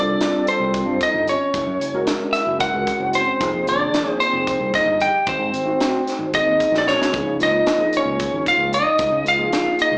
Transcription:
Already playing: fingered electric bass C2, tine electric piano G3 C4 F4 A4, trombone D4, lead electric guitar D5
0.21 snare, closed hi-hat
0.33 tine electric piano G3 C4 F4 A4
0.47 lead electric guitar C5, closed hi-hat
0.51 trombone C4
0.60 fingered electric bass C2
0.74 kick, closed hi-hat
0.86 fingered electric bass G2
1.01 lead electric guitar D#5, kick, closed hi-hat
1.06 trombone D#4
1.14 fingered electric bass G1
1.27 lead electric guitar C#5, closed hi-hat
1.32 trombone C#4
1.54 fingered electric bass F#1, kick, closed hi-hat
1.67 fingered electric bass F#2
1.80 fingered electric bass F#1, closed hi-hat
1.94 tine electric piano G#3 C#4 F#4 A#4
2.07 snare, closed hi-hat
2.33 lead electric guitar E5, snare, closed hi-hat
2.37 trombone E4
2.47 fingered electric bass F#1
2.58 tine electric piano G#3 C#4 F#4 A#4, lead electric guitar F#5, kick, closed hi-hat
2.65 trombone F#4
2.74 fingered electric bass C#2
2.87 kick, closed hi-hat
2.99 fingered electric bass F#1, tine electric piano G#3 C#4 F#4 C5
3.13 lead electric guitar C5, closed hi-hat
3.19 trombone C4
3.40 fingered electric bass F1, tine electric piano F3 A#3 D#4 G#4, kick, closed hi-hat
3.53 fingered electric bass F2
3.66 fingered electric bass F1, tine electric piano D#3 F3 A#3 G#4, lead electric guitar D5, closed hi-hat
3.70 trombone D4
3.94 snare, closed hi-hat
4.06 tine electric piano F3 A#3 D#4 G#4
4.20 lead electric guitar C5, closed hi-hat
4.24 trombone C4
4.33 fingered electric bass F1
4.47 kick, closed hi-hat
4.59 fingered electric bass C2
4.74 lead electric guitar D#5, kick, snare, closed hi-hat
4.78 trombone D#4
4.86 fingered electric bass G1
5.00 lead electric guitar G5, closed hi-hat
5.06 trombone G4
5.27 fingered electric bass G#1, lead electric guitar C5, kick, closed hi-hat
5.32 trombone C4
5.39 fingered electric bass G#2
5.52 fingered electric bass G#1, closed hi-hat
5.65 tine electric piano A3 C4 D#4 F#4
5.80 snare, closed hi-hat
6.07 snare, closed hi-hat
6.19 fingered electric bass G#1
6.33 tine electric piano A3 C4 D#4 G#4, lead electric guitar D#5, kick, closed hi-hat
6.37 trombone D#4
6.47 fingered electric bass D#2
6.60 kick, closed hi-hat
6.71 fingered electric bass A#1, tine electric piano A3 C4 D#4 F#4, snare
6.78 lead electric guitar D5
6.83 trombone D4
6.87 lead electric guitar C#5, snare
6.92 trombone C#4
7.02 snare
7.11 fingered electric bass C#2, tine electric piano F3 A#3 D#4 G#4, kick, closed hi-hat
7.26 fingered electric bass C#3
7.38 fingered electric bass C#2, tine electric piano F3 A#3 D#4 F4, snare, closed hi-hat
7.43 trombone D#4, lead electric guitar D#5
7.66 snare, closed hi-hat
7.78 tine electric piano F3 A#3 D#4 G#4
7.93 closed hi-hat
7.97 trombone C#4, lead electric guitar C#5
8.05 fingered electric bass C#2
8.20 kick, closed hi-hat
8.32 fingered electric bass G#1
8.46 trombone F4, lead electric guitar F5, kick, closed hi-hat
8.58 fingered electric bass C#2
8.73 trombone D#4, lead electric guitar D#5, closed hi-hat
8.99 fingered electric bass C#2, kick, closed hi-hat
9.12 fingered electric bass C#3
9.24 fingered electric bass C#2, lead electric guitar F5, closed hi-hat
9.30 trombone F4
9.38 tine electric piano F3 A#3 D#4 G#4
9.53 snare, closed hi-hat
9.79 trombone D#4, lead electric guitar D#5, closed hi-hat
9.92 fingered electric bass C#2

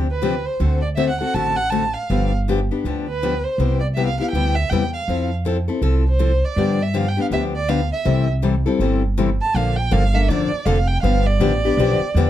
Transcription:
Already playing: upright bass D2
0.11 violin B4
0.22 steel-string acoustic guitar C3 F3 C4 D4 G4
0.46 violin C5
0.60 upright bass D2, steel-string acoustic guitar D3 A3 C4 F#4 A4
0.82 violin D5
0.96 steel-string acoustic guitar D3 A3 C4 F#4 A4, violin E5
1.09 violin F#5
1.21 steel-string acoustic guitar C4 F#4 A4, violin F#5
1.34 upright bass A1, steel-string acoustic guitar D3 A3 C4 F#4 A4, violin A5
1.57 violin F#5
1.70 steel-string acoustic guitar D3 A3 C4 F#4 A4, violin A5
1.94 violin F5
2.10 upright bass G1, steel-string acoustic guitar D3 F3 B3 D4 G4
2.48 steel-string acoustic guitar D3 F3 B3 D4 G4
2.71 steel-string acoustic guitar B3 D4 G4
2.84 upright bass D2, steel-string acoustic guitar D3 F3 B3 D4 G4
3.09 violin B4
3.22 steel-string acoustic guitar D3 F3 B3 D4 G4
3.44 violin C5
3.58 upright bass C2, steel-string acoustic guitar C3 G3 B3 E4 G4
3.80 violin D5
3.95 steel-string acoustic guitar C3 G3 B3 E4 G4, violin E5
4.06 violin F5
4.20 steel-string acoustic guitar B3 E4 G4, violin F5
4.31 upright bass D2, steel-string acoustic guitar C3 G3 B3, violin G5
4.36 steel-string acoustic guitar E4 G4
4.55 violin E5
4.70 upright bass E2, steel-string acoustic guitar C3 G3 B3 E4 G4, violin G5
4.94 violin F5
5.08 upright bass F2, steel-string acoustic guitar F3 C4 E4 A4
5.45 steel-string acoustic guitar F3 C4 E4 A4
5.68 steel-string acoustic guitar C4 E4 A4
5.82 upright bass C2, steel-string acoustic guitar F3 C4 E4 A4
6.09 violin C5
6.19 steel-string acoustic guitar F3 C4 E4 A4
6.45 violin D5
6.56 upright bass G2, steel-string acoustic guitar D3 F3 B3 D4 G4
6.83 violin E5
6.94 steel-string acoustic guitar D3 F3 B3 D4 G4, violin F5
7.08 violin G5
7.17 steel-string acoustic guitar B3 D4 G4
7.21 violin F5
7.30 upright bass D2, steel-string acoustic guitar D3 F3 B3 D4 G4, violin E5
7.56 violin D5
7.68 steel-string acoustic guitar D3 F3 B3 D4 G4, violin F5
7.92 violin E5
8.05 upright bass C2, steel-string acoustic guitar C3 E3 G3 C4 E4 A4
8.42 steel-string acoustic guitar C3 E3 G3 C4 E4 A4
8.66 steel-string acoustic guitar G3 C4 E4 A4
8.79 upright bass G1, steel-string acoustic guitar C3 E3 G3 C4 E4 A4
9.18 steel-string acoustic guitar C3 E3 G3 C4 E4 A4
9.41 violin A5
9.54 upright bass A#1, steel-string acoustic guitar D3 F3 A#3 D4 A4, violin F5
9.76 violin G5
9.91 upright bass G1, steel-string acoustic guitar D3 F3 A#3 D4 A4, violin F5
10.14 steel-string acoustic guitar A#3 D4 A4, violin E5
10.28 upright bass A1, steel-string acoustic guitar D3 F3 A#3 D4 A4, violin D5
10.52 muted upright bass stroke
10.65 upright bass F1, steel-string acoustic guitar D3 F3 A#3 D4 A4, violin F5
10.87 violin G5
11.03 upright bass G1, steel-string acoustic guitar D3 F3 B3 D4 G4, violin F5
11.26 violin D5
11.40 upright bass A1, steel-string acoustic guitar D3 F3 B3 D4 G4
11.65 steel-string acoustic guitar B3 D4 G4
11.77 upright bass B1, steel-string acoustic guitar D3 F3 B3 D4 G4
12.01 muted upright bass stroke
12.15 upright bass E2, steel-string acoustic guitar D3 F3 B3 D4 G4

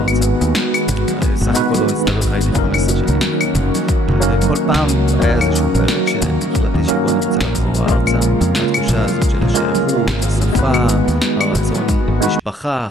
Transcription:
Already playing: fretless electric bass G#1, analog synth pad D#3 G#3 B3 F#4, tine electric piano G#3 B3 D#4 F#4 B4
0.08 claves, shaker
0.22 shaker
0.41 fretless electric bass D#2, shaker
0.55 snare, shaker
0.74 claves, shaker
0.88 fretless electric bass G#1, low conga, shaker
1.08 high conga, shaker
1.22 kick, shaker
1.41 fretless electric bass G#1
1.53 tine electric piano G#3 B3 D#4 F#4 B4, shaker
1.74 high conga, shaker
1.89 shaker
2.07 fretless electric bass G#1, snare
2.22 kick, shaker
2.41 shaker
2.52 fretless electric bass F#1, tine electric piano F#3 A#3 C#4, analog synth pad A#3 C#4, kick, shaker
2.57 tine electric piano D#4 A#4
2.74 claves, shaker
2.89 shaker
3.08 fretless electric bass C#2, shaker
3.21 snare, shaker
3.41 claves, shaker
3.55 fretless electric bass F#1, low conga, shaker
3.75 high conga, shaker
3.88 kick, shaker
4.08 fretless electric bass F#1, low conga
4.20 tine electric piano F#3 A#3 C#4 D#4 A#4, shaker
4.41 high conga, shaker
4.56 shaker
4.74 fretless electric bass C#2, snare, low conga, shaker
4.89 shaker
5.08 shaker
5.19 fretless electric bass D#2, tine electric piano F#3 A#3 C#4, kick, shaker
5.23 tine electric piano D#4 A#4
5.41 claves, shaker
5.56 shaker
5.74 fretless electric bass A#1, shaker
5.88 snare, shaker
6.07 claves, shaker
6.22 fretless electric bass D#2, low conga, shaker
6.41 high conga, shaker
6.55 kick, shaker
6.74 fretless electric bass D#2
6.87 tine electric piano F#3 A#3 C#4 D#4 A#4, shaker
7.08 high conga, shaker
7.22 shaker
7.41 fretless electric bass A#1, snare
7.55 analog synth pad C#3 G#3 F4, kick, shaker
7.75 shaker
7.86 fretless electric bass A#1, tine electric piano G#3 A#3 C#4, kick, shaker
7.90 tine electric piano F4 A#4
8.07 claves, shaker
8.22 shaker
8.41 fretless electric bass F2, shaker
8.55 snare, shaker
8.74 claves, shaker
8.89 fretless electric bass A#1, low conga, shaker
9.08 high conga, shaker
9.22 kick, shaker
9.41 fretless electric bass A#1, low conga
9.54 tine electric piano G#3 A#3 C#4 F4 A#4, shaker
9.75 high conga, shaker
9.89 shaker
10.07 fretless electric bass G#1, snare, low conga, shaker
10.21 analog synth pad D#3 B3 F#4, shaker
10.41 shaker
10.53 fretless electric bass G#1, tine electric piano G#3 B3 D#4, kick, shaker
10.57 tine electric piano F#4 B4
10.74 claves, shaker
10.89 shaker
11.08 fretless electric bass D#2, shaker
11.22 snare, shaker
11.41 claves, shaker
11.55 fretless electric bass G#1, low conga, shaker
11.75 high conga, shaker
11.89 kick, shaker
12.08 fretless electric bass G#1
12.21 tine electric piano G#3 B3 D#4 F#4 B4, shaker

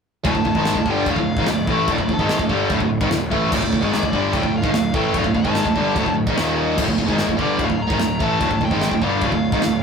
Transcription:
0.25 picked electric bass D1, distorted electric guitar D2 A2, lead electric guitar A5, kick, china
0.35 picked electric bass D1, distorted electric guitar D2 A2, kick
0.45 picked electric bass D1, distorted electric guitar D2 A2, kick
0.55 picked electric bass G#1, distorted electric guitar G#2 D#3 G#3, kick
0.65 snare, china
0.75 picked electric bass D1, distorted electric guitar D2 A2, kick
0.86 picked electric bass G1, distorted electric guitar G2 D3 G3, kick
0.90 lead electric guitar G5
1.06 picked electric bass D1, distorted electric guitar D2 A2, kick, china
1.11 lead electric guitar F5
1.16 picked electric bass D1, distorted electric guitar D2 A2, kick
1.37 picked electric bass G#1, distorted electric guitar G#2 D#3, kick
1.46 picked electric bass D1, distorted electric guitar D2 A2, snare, china
1.51 lead electric guitar D5
1.67 picked electric bass A1, distorted electric guitar A2 E3 A3, kick
1.88 picked electric bass D1, distorted electric guitar D2 A2, kick, china
1.92 lead electric guitar D5
1.98 picked electric bass D1, distorted electric guitar D2 A2, kick
2.09 picked electric bass D1, distorted electric guitar D2 A2, kick
2.13 lead electric guitar A4
2.19 picked electric bass G#1, distorted electric guitar G#2 D#3 G#3, kick
2.29 snare, china
2.39 picked electric bass D1, distorted electric guitar D2 A2, kick
2.49 picked electric bass G1, distorted electric guitar G2 D3 G3, kick
2.69 picked electric bass D1, distorted electric guitar D2 A2, kick, china
2.80 picked electric bass D1, distorted electric guitar D2 A2, kick
3.01 picked electric bass G#1, distorted electric guitar G#2 D#3, kick
3.10 picked electric bass D1, distorted electric guitar D2 A2, snare, china
3.30 picked electric bass A1, distorted electric guitar A2 E3 A3, kick
3.51 picked electric bass D1, distorted electric guitar D2 A2, lead electric guitar D5, kick, crash, china
3.62 picked electric bass D1, distorted electric guitar D2 A2, kick
3.72 picked electric bass D1, distorted electric guitar D2 A2, kick
3.81 picked electric bass G#1, distorted electric guitar G#2 D#3 G#3, kick
3.93 lead electric guitar D5, snare, china
4.03 picked electric bass D1, distorted electric guitar D2 A2, kick
4.13 picked electric bass G1, distorted electric guitar G2 D3 G3, kick
4.33 picked electric bass D1, distorted electric guitar D2 A2, lead electric guitar G5, kick, china
4.43 picked electric bass D1, distorted electric guitar D2 A2, kick
4.57 lead electric guitar F5
4.63 picked electric bass G#1, distorted electric guitar G#2 D#3, kick
4.73 picked electric bass D1, distorted electric guitar D2 A2, snare, china
4.94 picked electric bass A1, distorted electric guitar A2 E3 A3, lead electric guitar G5, kick
5.14 picked electric bass D1, distorted electric guitar D2 A2, lead electric guitar F5, kick, china
5.24 picked electric bass D1, distorted electric guitar D2 A2, kick
5.34 picked electric bass D1, distorted electric guitar D2 A2, lead electric guitar A5, kick
5.45 picked electric bass G#1, distorted electric guitar G#2 D#3 G#3, kick
5.55 snare, china
5.65 picked electric bass D1, distorted electric guitar D2 A2, kick
5.76 picked electric bass G1, distorted electric guitar G2 D3 G3, kick
5.96 picked electric bass D1, distorted electric guitar D2 A2, kick, china
6.06 picked electric bass D1, distorted electric guitar D2 A2, kick
6.27 picked electric bass G#1, distorted electric guitar G#2 D#3, kick
6.37 picked electric bass D#1, distorted electric guitar D#2 A#2 D#3, snare, china
6.78 picked electric bass D1, distorted electric guitar D2 A2, kick, china, crash
6.88 picked electric bass D1, distorted electric guitar D2 A2, kick
6.98 picked electric bass D1, distorted electric guitar D2 A2, kick
7.09 picked electric bass G#1, distorted electric guitar G#2 D#3 G#3, kick
7.18 snare, china
7.29 picked electric bass D1, distorted electric guitar D2 A2, kick
7.38 picked electric bass G1, distorted electric guitar G2 D3 G3, kick
7.43 lead electric guitar D5
7.59 picked electric bass D1, distorted electric guitar D2 A2, kick, china
7.64 lead electric guitar F5
7.69 picked electric bass D1, distorted electric guitar D2 A2, kick
7.82 lead electric guitar A#5
7.90 picked electric bass G#1, distorted electric guitar G#2 D#3, kick
7.99 picked electric bass D1, distorted electric guitar D2 A2, snare, china
8.20 picked electric bass A1, distorted electric guitar A2 E3 A3, lead electric guitar A5, kick
8.40 picked electric bass D1, distorted electric guitar D2 A2, kick, china
8.51 picked electric bass D1, distorted electric guitar D2 A2, kick
8.61 picked electric bass D1, distorted electric guitar D2 A2, lead electric guitar G5, kick
8.70 picked electric bass G#1, distorted electric guitar G#2 D#3 G#3, kick
8.81 snare, china
8.91 picked electric bass D1, distorted electric guitar D2 A2, kick
9.02 picked electric bass G1, distorted electric guitar G2 D3 G3, lead electric guitar F5, kick
9.21 picked electric bass D1, distorted electric guitar D2 A2, kick, china
9.31 picked electric bass D1, distorted electric guitar D2 A2, kick
9.52 picked electric bass G#1, distorted electric guitar G#2 D#3, kick
9.62 picked electric bass D1, distorted electric guitar D2 A2, snare, china

